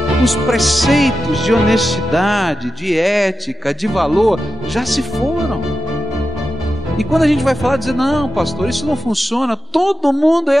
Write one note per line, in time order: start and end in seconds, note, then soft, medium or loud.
0.00 0.78 A3 medium
0.00 0.77 F4 medium
0.00 0.78 A4 medium
0.00 0.78 D5 medium
0.08 0.18 D2 loud
0.08 0.16 D2 loud
0.08 0.31 F4 medium
0.08 0.31 A4 loud
0.32 0.41 D2 medium
0.32 0.43 D2 medium
0.32 0.41 D2 medium
0.32 0.41 F4 medium
0.32 0.40 A4 medium
0.57 0.67 D2 medium
0.57 0.66 D2 medium
0.57 0.65 F4 medium
0.82 0.92 E1 loud
0.82 0.90 E1 medium
0.82 0.91 E2 medium
0.82 2.29 G#3 loud
0.82 2.29 E4 loud
0.82 1.05 E4 medium
0.82 1.05 G#4 loud
0.82 2.29 B4 loud
0.82 2.30 B4 medium
1.07 1.15 E1 medium
1.07 1.17 E1 medium
1.07 1.16 E2 medium
1.07 1.15 E4 medium
1.07 1.16 G#4 medium
1.31 1.39 E1 medium
1.31 1.42 E1 medium
1.31 1.40 E2 medium
1.31 1.40 E4 medium
1.31 1.41 E4 medium
1.57 1.65 E1 medium
1.57 1.67 E1 medium
1.57 1.66 E2 medium
1.57 1.80 E4 medium
1.57 1.80 G#4 medium
1.82 1.90 E1 medium
1.82 1.93 E1 medium
1.82 1.90 E2 medium
1.82 1.90 E4 medium
1.82 1.90 G#4 medium
2.07 2.15 E1 soft
2.07 2.18 E1 soft
2.07 2.15 E2 soft
2.07 2.15 E4 medium
2.07 2.16 E4 medium
3.85 3.96 D2 medium
3.85 3.94 D2 medium
3.85 3.95 D2 medium
3.85 6.81 A3 medium
3.85 6.81 F4 medium
3.85 3.94 F4 medium
3.85 3.95 A4 medium
3.85 3.96 D5 soft
4.11 4.21 D2 medium
4.11 4.20 D2 soft
4.11 4.20 D2 medium
4.11 4.19 F4 soft
4.11 4.20 A4 soft
4.11 4.20 D5 soft
4.36 4.46 D2 medium
4.36 4.45 D2 medium
4.36 4.45 D2 soft
4.36 4.45 F4 soft
4.36 4.45 A4 soft
4.36 4.45 D5 soft
4.61 4.71 D2 medium
4.61 4.70 D2 medium
4.61 4.69 F4 soft
4.61 4.69 A4 soft
4.61 4.71 D5 soft
4.86 4.96 D2 medium
4.86 4.95 D2 medium
4.86 4.95 D2 soft
4.86 4.94 F4 soft
4.86 4.94 A4 soft
4.86 4.96 D5 soft
5.11 5.19 D2 medium
5.11 5.22 D2 medium
5.11 5.21 D2 medium
5.11 5.19 F4 soft
5.11 5.20 A4 medium
5.11 5.21 D5 soft
5.36 5.45 D2 medium
5.36 5.47 D2 medium
5.36 5.44 F4 medium
5.36 5.45 A4 soft
5.36 5.46 D5 medium
5.61 5.69 D2 soft
5.61 5.72 D2 medium
5.61 5.71 D2 medium
5.61 5.70 F4 soft
5.61 5.70 A4 soft
5.61 5.72 D5 medium
5.86 5.94 D2 medium
5.86 5.95 D2 medium
5.86 5.97 D2 medium
5.86 5.95 F4 medium
5.86 5.94 A4 medium
5.86 5.96 D5 medium
6.11 6.19 D2 medium
6.11 6.20 D2 medium
6.11 6.23 D2 medium
6.11 6.19 F4 medium
6.11 6.20 A4 medium
6.11 6.20 D5 soft
6.35 6.44 D2 medium
6.35 6.47 D2 medium
6.35 6.46 D2 medium
6.35 6.44 F4 medium
6.35 6.43 A4 soft
6.35 6.45 D5 medium
6.60 6.69 D2 medium
6.60 6.72 D2 medium
6.60 6.71 D2 medium
6.60 6.68 F4 medium
6.60 6.69 A4 medium
6.60 6.69 D5 medium
6.85 6.94 E1 medium
6.85 6.96 E1 medium
6.85 6.95 E2 medium
6.85 9.11 G#3 medium
6.85 6.93 E4 medium
6.85 9.11 E4 medium
6.85 6.93 G#4 medium
6.85 6.94 B4 medium
7.10 7.19 E1 medium
7.10 7.21 E1 medium
7.10 7.19 E2 medium
7.10 7.18 E4 soft
7.10 7.19 G#4 soft
7.10 7.19 B4 medium
7.35 7.46 E1 medium
7.35 7.44 E1 soft
7.35 7.44 E2 medium
7.35 7.43 E4 medium
7.35 7.43 G#4 medium
7.35 7.44 B4 soft
7.60 7.71 E1 medium
7.60 7.69 E1 medium
7.60 7.68 E2 medium
7.60 7.68 E4 medium
7.60 7.68 G#4 medium
7.60 7.68 B4 soft
7.85 7.96 E1 medium
7.85 7.94 E1 medium
7.85 7.93 E2 medium
7.85 7.93 E4 soft
7.85 7.93 G#4 soft
7.85 7.93 B4 soft
8.10 8.18 E1 soft
8.10 8.21 E1 medium
8.10 8.18 E2 medium
8.10 8.19 E4 soft
8.10 8.18 G#4 medium
8.10 8.20 B4 soft
8.35 8.43 E1 medium
8.35 8.46 E1 medium
8.35 8.44 E2 soft
8.35 8.43 E4 soft
8.35 8.44 G#4 soft
8.35 8.44 B4 soft
8.60 8.68 E1 soft
8.60 8.71 E1 soft
8.60 8.69 E2 soft
8.60 8.68 E4 soft
8.60 8.70 G#4 soft
8.60 8.70 B4 soft
8.85 8.93 E1 soft
8.85 8.96 E1 soft
8.85 8.94 E2 soft
8.85 8.94 E4 soft
8.85 8.95 G#4 soft
8.85 8.95 B4 soft